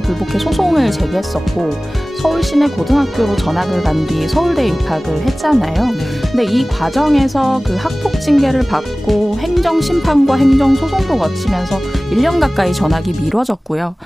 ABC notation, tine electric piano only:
X:1
M:4/4
L:1/16
Q:1/4=126
K:F#mix
V:1 name="Tine electric piano"
[G,B,DB] z2 [G,B,DB]4 [G,B,DA]3 [G,B,Dc]3 [G,B,Dc]3 | [G,CFc] z2 [G,CFc]4 [G,CFB]3 [G,CFd]3 [G,CFd]3 | [G,CFc] z2 [G,CFc]4 [G,CFB]3 [G,CFd]3 [G,CFd]3 | z16 |
z16 | z16 | z16 |]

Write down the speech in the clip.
불복해 소송을 제기했었고 서울 시내 고등학교로 전학을 간뒤 서울대에 입학을 했잖아요. 네. 근데 이 과정에서 그 학폭 징계를 받고 행정 심판과 행정 소송도 거치면서 1년 가까이 전학이 미뤄졌고요.